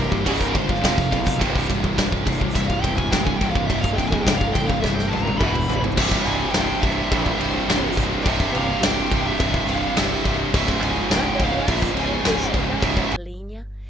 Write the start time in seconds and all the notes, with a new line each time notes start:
Already playing: C1 C2 G2 C3
0.00 A#4
0.10 C2 G2 G4, kick
0.24 C#1 C#2 G#2 C#3 G#4, kick, ride
0.41 A#4, kick
0.53 G1 C#2 G#2 C#3 C5, kick, ride
0.67 C#2 G#2 F5, kick
0.81 F1 F2 C3 F3, kick, snare, ride
0.97 F2 C3, kick
1.11 B1 F2 C3 F3, kick, ride
1.26 F2 C3, kick
1.39 C1 C2 G2 C3, kick, ride
1.55 kick
1.68 C1 C2 G2 C3, kick, ride
1.83 C2 G2, kick
1.97 C1 C2 G2 C3, kick, snare, ride
2.12 kick
2.25 C1 C2 G2 C3, kick, ride
2.40 C2 G2, kick
2.54 C1 C2 G2 C3 E5, kick, ride
2.68 F5, kick
2.81 E1 C2 G2 C3 G5, kick, ride
2.97 C2 G2 G#5, kick
3.12 C1 C2 G2 C3 G5, kick, snare, ride
3.25 C2 G2 G#5, kick
3.37 C1 G5, kick, ride
3.41 C2 G2 C3
3.51 F5
3.55 C2 G2, kick
3.66 C2 G2 C3 E5, kick, ride
3.71 C1
3.81 F5, kick
3.96 C1 C2 G2 C3 G5, kick, ride
4.08 G#5
4.12 C2 G2, kick
4.23 C2 G2 G5, kick
4.27 C1 C3, snare, ride
4.37 F5
4.41 kick
4.53 C1 C2 G2 C3 G5, kick, ride
4.67 C2 G2 F5, kick
4.80 C1 C2 G2 C3 E5, kick
4.85 snare
4.94 G5
4.99 snare
5.08 C2 G2 C3 A5
5.12 C#1, high tom
5.23 C2 G2 A#5
5.27 high tom
5.37 E1 E2 B2 E3 B5, kick
5.41 mid tom
5.53 E2 B2, mid tom
5.68 C#1 E2 B2 E3, floor tom
5.81 E2 B2, floor tom
5.97 C1 C2 G2 C3 E5, kick, crash
6.02 C2 G2 C3
6.12 C2 G2, kick
6.20 C2 G2
6.24 C1 C2 G2 C3 G#5, crash
6.28 C2
6.35 C2 G2
6.42 C2 G2
6.49 C2 G2 G5
6.53 C1 C3, snare, crash
6.57 C2 G2
6.65 C2 G2
6.73 C2 G2
6.80 C1 C2 G2 C3 E5, kick, crash
6.87 C2 G2
6.94 C2 G2
7.02 C2 G2
7.10 A#1 C2 G2 C3 E5, kick, crash
7.18 C2 G2
7.24 C2 G2, kick
7.33 C2 G2
7.39 C1 C2 G2 C3 C5, crash
7.48 C2 G2
7.56 C2 G2
7.62 C2 G2
7.67 C1 C2 C3, snare, crash
7.72 G2
7.79 C2 G2
7.86 C2 G2
7.94 C2 G2 C3, kick
7.98 C1 C2, crash
8.02 G2
8.09 C2 G2
8.17 C2 G2
8.23 C1 C2 G2 C3 E5, kick, crash
8.28 C3
8.32 C2 G2
8.40 C2 G2, kick
8.47 C2 G2
8.54 C1 C2 G2 C3 F5, crash
8.64 C2 G2
8.71 C2 G2
8.78 C1 C2 G2 C3
8.83 C2 G2 G5, snare, crash
8.93 C2 G2
9.01 C2 G2
9.09 C1 C2 G2 C3, kick, crash
9.17 C2 G2
9.24 C2 G2 E5
9.31 C2 G2
9.39 C1 C2 G2 C3 E5, kick, crash
9.47 C2 G2
9.54 C2 G2, kick
9.62 C2 G2
9.67 C1 C2 G2 C3 F5, crash
9.78 C2 G2
9.85 C2 G2
9.92 C1 C2 G2
9.97 C2 G2 C3 E5, snare, crash
10.08 C2 G2
10.15 C2 G2
10.22 C1 C2 G2 C3, kick, crash
10.31 C2 G2
10.39 C2 G2
10.45 C2 G2
10.53 C#1 C#2 G#2 C#3 E5, kick, crash
10.61 C#2 G#2
10.68 C#2 G#2, kick
10.75 C#2 G#2
10.81 C#1 C#2 G#2 C#3 G#5, crash
10.85 C#2
10.92 C#2 G#2
11.00 C#2 G#2
11.08 C#1 C#2 G#2, snare, crash
11.12 C#2 C#3 G5
11.16 G#2
11.23 C#2 G#2
11.31 C#2 G#2
11.39 C#1 C#2 G#2 C#3 F5, kick, crash
11.47 C#2 G#2
11.54 C#2 G#2
11.62 C#2 G#2
11.67 A#1 C#2 C#3 E5, kick, crash
11.71 G#2
11.77 C#2 G#2
11.82 C#2, kick
11.87 G#2
11.94 C#1 C#2 G#2 C#3, crash
12.00 C#2 G#2 G#5
12.08 C#2 G#2
12.16 C#2 G#2
12.24 C#1 C#2 G#2 C#3, snare, crash
12.32 C#2 G#2
12.41 C#2 G#2
12.48 C#2 G#2
12.53 C#1 C#2 G#2 C#3, kick, crash
12.64 C#2 G#2
12.71 C#2 G#2
12.80 C#1 C#2 G#2 C#3, kick, crash
12.85 C#2 E5
12.89 G#2
12.96 C#2 G#2, kick
13.03 C#2 G#2
13.10 C#1 C#2 G#2 C#3 G#5, crash